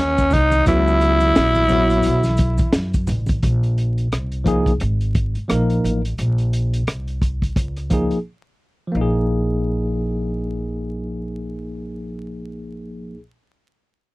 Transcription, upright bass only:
0.00 0.31 D#2 medium
0.34 0.66 C2 loud
0.67 1.32 C#2 loud
1.37 2.02 A#1 medium
2.06 2.57 B1 medium
2.60 muted upright bass stroke soft
2.74 3.07 F#2 medium
3.08 3.41 A1 medium
3.43 4.08 A#1 loud
4.12 4.77 C2 medium
4.81 5.33 G#1 loud
5.36 muted upright bass stroke soft
5.50 5.82 A#1 medium
5.84 6.17 A1 medium
6.19 6.84 A#1 loud
6.88 7.53 C2 medium
7.56 8.08 C#2 medium
8.11 muted upright bass stroke soft
8.95 13.16 A#1 medium

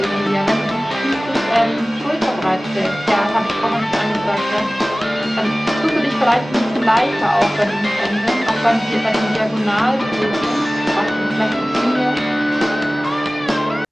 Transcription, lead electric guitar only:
0.05 0.25 D5 loud
0.27 0.47 A4 medium
0.47 0.68 D5 medium
0.71 0.91 A4 medium
0.92 1.12 G4 medium
1.14 1.34 D4 medium
1.35 1.55 D4 medium
2.85 3.06 F5 loud
3.07 3.70 D5 medium
3.73 4.35 A4 loud
4.38 5.03 C5 medium
5.03 5.44 F5 medium
5.45 6.29 D5 medium
6.83 6.96 A5 loud
6.98 7.12 D6 loud
7.12 7.26 A5 loud
7.27 7.41 A5 loud
7.42 7.55 D6 medium
7.55 7.67 A5 loud
7.69 7.83 A5 loud
7.84 7.98 C6 loud
7.99 8.12 A5 loud
8.13 8.27 A5 loud
8.28 8.41 C6 medium
8.42 8.56 A5 loud
8.56 9.40 F#5 loud
10.00 10.22 D5 medium
10.23 10.63 D5 loud
10.65 11.06 A5 loud
11.08 11.29 F#5 medium
11.31 11.53 F#5 loud
11.53 11.97 E5 medium
11.95 12.14 F#5 medium
12.16 13.06 F#5 loud
13.04 13.50 D5 medium
13.50 13.66 C5 medium
13.70 13.85 F#5 loud

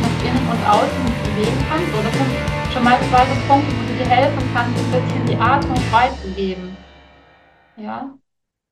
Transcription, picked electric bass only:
0.02 0.16 E1 medium
0.20 0.34 E1 medium
0.37 0.51 G1 medium
0.55 0.68 G1 medium
0.72 0.86 G2 medium
0.90 1.04 F2 medium
1.07 1.34 D2 medium
1.43 1.56 C2 medium
1.60 1.74 D2 medium
1.78 1.91 D2 medium
1.95 2.08 D2 medium
2.12 2.26 C3 medium
2.30 2.43 D2 medium
2.48 2.61 D2 medium
2.65 2.79 D2 medium
2.83 2.96 D2 medium
2.99 3.13 B1 medium
3.18 5.69 A1 medium
5.77 5.91 A1 medium

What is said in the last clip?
nach innen und außen bewegen kann. So, das sind schon mal zwei so Punkte, wo du dir helfen kannst, ein bisschen die Atmung freizugeben. Ja?